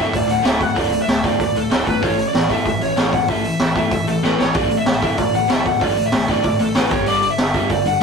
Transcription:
Already playing: overdriven electric guitar D2 A2 D3
0.00 lead electric guitar E5
0.13 picked electric bass D1, overdriven electric guitar D2 A2, lead electric guitar D5, kick, open hi-hat
0.27 picked electric bass D1, overdriven electric guitar D2 A2, lead electric guitar F#5, open hi-hat
0.43 picked electric bass D1, overdriven electric guitar D2 A2 D3, lead electric guitar E5, snare, open hi-hat
0.59 overdriven electric guitar D2 A2, lead electric guitar F#5, kick, open hi-hat
0.75 picked electric bass D1, overdriven electric guitar D2 A2 D3, lead electric guitar D5, kick, open hi-hat
0.92 overdriven electric guitar D2 A2, open hi-hat
1.02 lead electric guitar E5
1.07 picked electric bass D1, overdriven electric guitar D2 A2, snare, open hi-hat
1.23 overdriven electric guitar D2 A2 D3, lead electric guitar D5, kick, open hi-hat
1.40 picked electric bass D2, overdriven electric guitar D2 A2, lead electric guitar D5, kick, open hi-hat
1.55 picked electric bass D1, overdriven electric guitar D2 A2, lead electric guitar A4, open hi-hat
1.70 picked electric bass D1, overdriven electric guitar D2 A2 D3, snare, open hi-hat
1.86 picked electric bass G1, overdriven electric guitar D2 A2, lead electric guitar B4, kick, open hi-hat
2.02 picked electric bass A1, overdriven electric guitar A2 E3 A3, lead electric guitar C#5, kick, open hi-hat
2.18 overdriven electric guitar A2 E3, open hi-hat
2.28 lead electric guitar D5
2.33 picked electric bass A1, overdriven electric guitar A2 E3, snare, open hi-hat
2.49 overdriven electric guitar A2 E3 A3, lead electric guitar E5, kick, open hi-hat
2.65 picked electric bass A1, overdriven electric guitar A2 E3, lead electric guitar E5, kick, open hi-hat
2.80 picked electric bass A1, overdriven electric guitar A2 E3, lead electric guitar C#5, open hi-hat
2.96 picked electric bass A1, overdriven electric guitar A2 E3 A3, snare, open hi-hat
3.13 overdriven electric guitar A2 E3, lead electric guitar F#5, kick, open hi-hat
3.28 picked electric bass A1, overdriven electric guitar A2 E3 A3, lead electric guitar E5, kick, open hi-hat
3.44 overdriven electric guitar A2 E3, open hi-hat
3.59 picked electric bass A1, overdriven electric guitar A2 E3, snare, open hi-hat
3.75 overdriven electric guitar A2 E3 A3, lead electric guitar E5, kick, open hi-hat
3.91 overdriven electric guitar A2 E3, picked electric bass A2, kick, open hi-hat
4.07 picked electric bass A1, overdriven electric guitar A2 E3, lead electric guitar A4, open hi-hat
4.23 picked electric bass A1, overdriven electric guitar A2 E3 A3, lead electric guitar B4, snare
4.38 picked electric bass A1, overdriven electric guitar A2 E3, lead electric guitar C#5, snare
4.54 picked electric bass A1, overdriven electric guitar D2 A2 D3, lead electric guitar D5, kick, open hi-hat
4.69 overdriven electric guitar D2 A2, open hi-hat
4.78 lead electric guitar E5
4.85 picked electric bass A1, overdriven electric guitar D2 A2, snare, open hi-hat
5.01 overdriven electric guitar D2 A2 D3, lead electric guitar E5, kick, open hi-hat
5.18 picked electric bass A1, overdriven electric guitar D2 A2, lead electric guitar D5, kick, open hi-hat
5.33 picked electric bass A1, overdriven electric guitar D2 A2, lead electric guitar F#5, open hi-hat
5.48 picked electric bass A1, overdriven electric guitar D2 A2 D3, snare, open hi-hat
5.52 lead electric guitar E5
5.64 overdriven electric guitar D2 A2, lead electric guitar F#5, kick, open hi-hat
5.80 picked electric bass A1, overdriven electric guitar D2 A2 D3, lead electric guitar D5, kick, open hi-hat
5.96 overdriven electric guitar D2 A2, open hi-hat
6.06 lead electric guitar E5
6.12 picked electric bass A1, overdriven electric guitar D2 A2, snare, open hi-hat
6.28 overdriven electric guitar D2 A2 D3, lead electric guitar D5, kick, open hi-hat
6.43 overdriven electric guitar D2 A2, picked electric bass A2, lead electric guitar D5, kick, open hi-hat
6.59 picked electric bass A1, overdriven electric guitar D2 A2, lead electric guitar A4, open hi-hat
6.75 picked electric bass A1, overdriven electric guitar D2 A2 D3, lead electric guitar B4, snare, open hi-hat
6.91 picked electric bass G1, overdriven electric guitar G2 D3 G3, lead electric guitar C#5, kick, open hi-hat
7.06 picked electric bass G1, overdriven electric guitar G2 D3 G3, lead electric guitar D5, open hi-hat
7.22 overdriven electric guitar G2 D3, open hi-hat
7.31 lead electric guitar E5
7.38 picked electric bass G1, overdriven electric guitar G2 D3, snare, open hi-hat
7.54 overdriven electric guitar G2 D3 G3, lead electric guitar E5, kick, open hi-hat
7.70 picked electric bass G1, overdriven electric guitar G2 D3, lead electric guitar D5, kick, open hi-hat
7.85 picked electric bass G1, overdriven electric guitar G2 D3, lead electric guitar F#5, open hi-hat

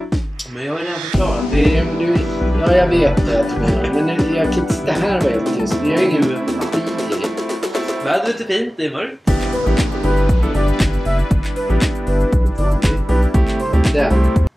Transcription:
0.12 kick, snare, reverse cymbal
1.14 sub bass G1, grand piano G3 B3 E4, synth arpeggio sound G3, analog synth pad G3 D4 E4 B4, kick, snare, crash, downlifter, riser
1.27 synth arpeggio sound E4
1.39 synth arpeggio sound B3
1.53 sub bass G1, synth arpeggio sound G4
1.65 sub bass B1, grand piano G3 B3 E4, kick, snare
1.78 synth arpeggio sound B4
2.15 grand piano G3 B3 E4, synth arpeggio sound G3, kick, snare
2.29 synth arpeggio sound E4
2.41 sub bass B1, synth arpeggio sound B3
2.54 synth arpeggio sound G4
2.66 grand piano G3 B3 E4, synth arpeggio sound E4, kick, snare
2.80 sub bass G1
2.92 sub bass E1
3.05 sub bass F#1, synth arpeggio sound E5
3.17 sub bass G1, grand piano G3 B3 D4, synth arpeggio sound G3, analog synth pad F#5, kick, snare, closed hi-hat
3.31 synth arpeggio sound E4
3.43 synth arpeggio sound B3, open hi-hat
3.56 sub bass G1, synth arpeggio sound G4
3.68 sub bass B1, grand piano G3 B3 G4, kick, snare, closed hi-hat
3.82 synth arpeggio sound B4
3.93 open hi-hat
4.19 grand piano G3 B3 D4, synth arpeggio sound G3, kick, snare, closed hi-hat
4.32 synth arpeggio sound E4
4.44 sub bass B1, synth arpeggio sound B3, open hi-hat
4.58 synth arpeggio sound G4
4.69 grand piano G3 B3 E4, synth arpeggio sound E4, kick, snare, closed hi-hat
4.83 sub bass G1
4.95 sub bass A1, snare, open hi-hat
5.09 sub bass B1, synth arpeggio sound E5
5.20 sub bass C2, analog synth pad C3 A3 E4, grand piano A3 C4 E4, synth arpeggio sound A3, kick, snare, closed hi-hat, shaker
5.34 synth arpeggio sound E4, shaker
5.46 synth arpeggio sound C4, snare, open hi-hat, shaker
5.60 sub bass C2, synth arpeggio sound A4, shaker
5.71 sub bass E2, grand piano A3 C4 E4, kick, snare, clap, closed hi-hat, shaker
5.85 synth arpeggio sound C5, shaker
5.97 snare, open hi-hat, shaker
6.10 shaker
6.22 grand piano A3 C4 E4, synth arpeggio sound A3, kick, snare, closed hi-hat, shaker
6.36 synth arpeggio sound E4, shaker
6.48 sub bass E2, synth arpeggio sound C4, snare, open hi-hat, shaker
6.61 synth arpeggio sound A4, snare, shaker
6.73 grand piano A3 C4 E4, synth arpeggio sound E4, kick, snare, clap, closed hi-hat, shaker
6.87 sub bass C2, snare, shaker
6.98 sub bass A1, snare, open hi-hat, shaker
7.12 sub bass B1, synth arpeggio sound E5, snare, shaker
7.24 sub bass C2, grand piano A3 C4 E4, synth arpeggio sound A3, kick, snare, closed hi-hat, shaker
7.37 synth arpeggio sound E4, snare, shaker
7.49 synth arpeggio sound C4, snare, open hi-hat, shaker
7.63 sub bass C2, synth arpeggio sound A4, snare, shaker
7.75 sub bass E2, grand piano A3 C4 E4, snare, clap, closed hi-hat, shaker
7.88 synth arpeggio sound C5, snare, shaker
8.00 open hi-hat, shaker
8.13 shaker
8.26 kick, snare
9.27 sub bass G1, analog synth pad G3 D4 E4 B4, grand piano B3 D4 E4 G4, kick, closed hi-hat, crash, downlifter, shaker
9.41 clap, shaker
9.53 analog synth lead B4, open hi-hat, shaker
9.66 sub bass A1, grand piano B3 D4 E4 G4, shaker
9.78 kick, snare, clap, closed hi-hat, shaker
9.91 grand piano B3 D4 E4 G4, shaker
10.03 sub bass G1, grand piano B3 D4 E4 G4, analog synth lead B4, open hi-hat, shaker
10.17 shaker
10.29 sub bass B1, kick, closed hi-hat, shaker
10.42 grand piano B3 D4 E4 A4, shaker
10.54 sub bass G1, grand piano B3 D4 E4 G4, analog synth lead D5, open hi-hat, shaker
10.68 shaker
10.80 sub bass G1, kick, snare, clap, closed hi-hat, shaker
10.93 shaker
11.05 sub bass F#1, analog synth lead E5, open hi-hat, shaker
11.19 shaker
11.31 sub bass G1, kick, closed hi-hat, shaker
11.44 clap, shaker
11.56 analog synth lead B4, open hi-hat, shaker
11.69 sub bass A1, grand piano B3 D4 E4 G4, shaker
11.82 kick, snare, clap, closed hi-hat, shaker
11.95 shaker
12.07 sub bass G1, analog synth lead B4, open hi-hat, shaker
12.20 shaker
12.32 sub bass B1, kick, closed hi-hat, shaker
12.46 shaker
12.58 sub bass G1, analog synth lead D5, open hi-hat, shaker
12.71 shaker
12.83 sub bass G1, analog synth lead B4, kick, snare, clap, closed hi-hat, shaker
12.97 shaker
13.09 sub bass B1, grand piano B3 D4 E4 G4, analog synth lead B4, open hi-hat, shaker
13.22 shaker
13.34 sub bass C2, analog synth pad C3 A3, grand piano A3 C4 E4 G4, kick, closed hi-hat, shaker
13.47 clap, shaker
13.60 analog synth lead C5, open hi-hat, shaker
13.73 sub bass D2, grand piano A3 C4 E4 G4, shaker
13.85 kick, snare, clap, closed hi-hat, shaker
13.98 grand piano A3 C4 E4 G4, shaker
14.10 sub bass C2, grand piano A3 C4 E4 G4, analog synth lead C5, open hi-hat, shaker
14.24 shaker
14.36 sub bass E2, kick, closed hi-hat, shaker

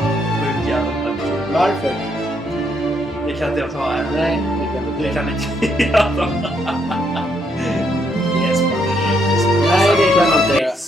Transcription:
Already playing: double bass section A1, cello section A2, viola section C#4 G4, violin section C#5 A5
0.27 viola section C#4 G4, violin section A4
0.57 cello section D2, double bass section D2, viola section D4 F4, violin section F4
0.89 viola section D4 F4
1.19 double bass section G1, cello section G2, viola section D4 A#4, violin section G4 E5
1.51 viola section D4 A#4, violin section F5
1.82 double bass section A1, cello section A2, viola section C#4 A4, violin section E4 G5
1.98 violin section F5
2.13 viola section C#4 A4, violin section E5
2.30 violin section C#5
2.45 double bass section D2, cello section D3, viola section D4 F4, violin section F4 D5
2.79 viola section D4 F4
3.10 double bass section D2, cello section D3, violin section A4
3.42 viola section D4 F4, violin section A#4
3.73 double bass section D2, cello section D3, viola section A3 F4, violin section F4 F5
4.05 violin section A#4 A#5
4.37 viola section G3 F4, violin section A4 A5
4.69 viola section G3
5.00 double bass section C#2, cello section C#3, viola section A3 E4, violin section E4 E5
5.62 double bass section D2, cello section D3, viola section A3 E4
5.93 viola section D4
6.24 double bass section F1, cello section F2, viola section A3 C4, violin section F4 F5
6.55 violin section A#4 A#5
6.86 viola section C4 D4, violin section A4 A5
7.18 viola section C4
7.41 violin section F5
7.48 double bass section E1, cello section E2, viola section G3 C4, violin section E4 E5
8.12 double bass section F1, cello section F2, viola section A3 C4, violin section C5 C6
8.73 double bass section G1, cello section G2, viola section G3 G4, violin section A#4 A#5
9.33 viola section F4
9.62 violin section D5 D6
9.92 double bass section A1, cello section A2, viola section G3 E4, violin section C#5 C#6
10.22 violin section E5 E6
10.52 double bass section D2, cello section D3, viola section F3 D4, violin section D5 D6

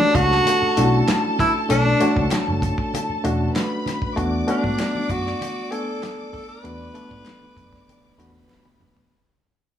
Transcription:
Already playing: reed electric piano A3 C#4 D4 F#4 G4 A4 C#5, tenor saxophone D4, string section A4 A5
0.14 fingered electric bass C#2, tenor saxophone F#4, kick, closed hi-hat, low conga
0.31 snare
0.45 closed hi-hat, muted conga, low conga
0.62 muted fingered electric bass stroke
0.77 fingered electric bass B1, reed electric piano A3 C#4 D4 E4, closed hi-hat
0.84 reed electric piano F#4
1.07 snare, clap, closed hi-hat, muted conga
1.24 muted conga
1.39 tenor saxophone E4, kick, closed hi-hat, high conga, low conga
1.69 fingered electric bass B1, reed electric piano A3 C#4 D4 A4, tenor saxophone D4, closed hi-hat, muted conga
1.85 muted conga
2.00 reed electric piano A3 D4 F#4 C#5, closed hi-hat, high conga
2.16 fingered electric bass C#2, kick, high conga
2.31 snare, clap, closed hi-hat, muted conga
2.47 fingered electric bass F#1, high conga
2.62 kick, closed hi-hat, low conga
2.78 kick
2.94 closed hi-hat, muted conga, low conga
3.09 muted fingered electric bass stroke, muted conga
3.24 fingered electric bass E1, reed electric piano A3 C#4 D4 F#4, closed hi-hat
3.55 string section B4 B5, snare, clap, closed hi-hat, muted conga
3.86 snare, closed hi-hat, high conga, low conga
4.02 kick
4.15 fingered electric bass E2, reed electric piano A3 B3 D4 F#4, string section D5 D6, kick, closed hi-hat, muted conga
4.33 muted conga
4.47 reed electric piano A3 B3 D4 F#4, tenor saxophone D4, closed hi-hat, high conga
4.64 fingered electric bass G#2, kick, high conga
4.79 snare, clap, closed hi-hat, muted conga
4.95 muted conga, high conga
5.09 fingered electric bass F#2, tenor saxophone F#4, kick, closed hi-hat, low conga
5.27 snare
5.41 closed hi-hat, low conga
5.56 muted conga
5.71 reed electric piano A3 B3 D4 G#5, tenor saxophone A4, closed hi-hat
6.02 snare, clap, closed hi-hat, muted conga
6.19 muted conga
6.33 tenor saxophone A4, kick, open hi-hat, high conga, low conga
6.49 tenor saxophone B4
6.63 fingered electric bass E2, reed electric piano A3 B3 D4 F#4, closed hi-hat
6.79 muted conga
6.94 reed electric piano A3 B3 D4 A4, closed hi-hat, high conga
7.10 fingered electric bass G#2, kick, high conga
7.25 snare, clap, closed hi-hat, muted conga
7.41 muted conga, high conga
7.57 fingered electric bass F#2, kick, closed hi-hat, low conga
7.72 kick, snare
7.88 closed hi-hat, muted conga, low conga
8.03 muted fingered electric bass stroke, muted conga
8.18 fingered electric bass E2, reed electric piano A3 B3 D4 F#4, string section B4 B5, closed hi-hat
8.50 snare, clap, muted conga, high conga
8.66 high tom
8.80 mid tom, high conga, low conga
8.97 floor tom

